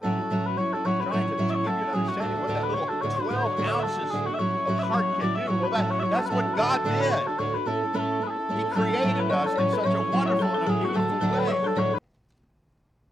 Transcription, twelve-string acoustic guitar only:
X:1
M:4/4
L:1/8
Q:"Swing" 1/4=220
K:A
V:1 name="Twelve-string acoustic guitar"
[A,,F,CEF] [CEF] [A,,F,CEF]2 [F,CEF] [CEF] [A,,F,CEF] [CEF] | [A,,F,CEF] [CEF] [A,,F,CEF]2 [F,CEF] [CEF] [A,,F,CEF] [CEF] | [D,,A,,D,A,DF] [D,A,DF] [D,,A,,D,A,DF]2 [D,A,DF] [D,A,DF] [D,,A,,D,A,DF] [D,A,DF] | [D,,A,,D,A,DF] [D,A,DF] [D,,A,,D,A,DF]2 [D,A,DF] [D,A,DF] [D,,A,,D,A,DF] [D,A,DF] |
[A,,F,CEF] [CEF] [A,,F,CEF]2 [F,CEF] [CEF] [A,,F,CEF] [CEF] | [A,,F,CEF] [CEF] [A,,F,CEF]2 [F,CEF] [CEF] [A,,F,CEF] [CEF] | [D,,A,,D,A,DF] [D,A,DF] [D,,A,,D,A,DF]2 [D,A,DF] [D,A,DF] [D,,A,,D,A,DF] [D,A,DF] | [A,,A,CEA] [CEA] [A,,A,CEA]2 [A,CEA] [CEA] [A,,A,CEA] [CEA] |
[A,,F,CEA] [CEA] [A,,F,CEA]2 [F,CEA] [CEA] [A,,F,CEA] [CEA] | [A,,F,CEA] [CEA] [A,,F,CEA]2 [F,CEA] [CEA] [A,,F,CEA] [CEA] | [D,,A,,F,A,DA] [F,A,DA] [D,,A,,F,A,DA]2 [F,A,DA] [F,A,DA] [D,,A,,F,A,DA] [F,A,DA] |]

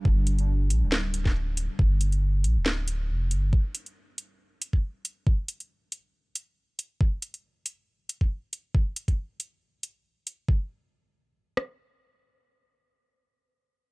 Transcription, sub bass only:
X:1
M:4/4
L:1/16
Q:"Swing 16ths" 1/4=138
K:Gm
V:1 name="Sub bass" clef=bass
G,,,6 B,,, D,,,8 z | G,,,6 B,,, D,,,4- D,,, F,,,2 G,,,2 | z16 | z16 |
z16 | z16 | z16 | z16 |]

